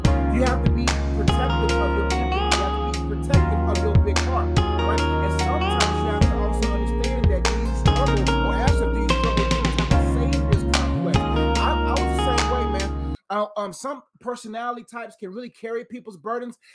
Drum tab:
HH |x-----------x-----------x-----------x-----------x-----------x-----------x-----------x-----------|x-----------x-----------x-----------x-----------x-----------x-----------x-----------x-----------|x-----------x-----------x-----------x--x--x--x--x-----------x-----------x-----------x-----------|x-----------x-----------x-----------x-----------x-----------x-----------x-----------x-----------|
CP |------------------------x-----------------------------------------------x-----------------------|------------------------x-----------------------------------------------x-----------------------|------------------------x-----------------------------------------------------------------------|------------------------x-----------------------------------------------x-----------------------|
SD |------------------------------------------------------------------------------------------------|------------------------------------------------------------------------------------------------|------------------------------------------------------------------------o---o---o---o---o---o---|------------------------------------------------------------------------------------------------|
BD |o-----------------o-----------------o-----------------------------------------------------------|o-----------------o-----------------o-----------------------------------------------o-----------|------------------o-----------------o-----------------------o-----------------------------------|o-----------------o-----------------o-----------------------------------------------------------|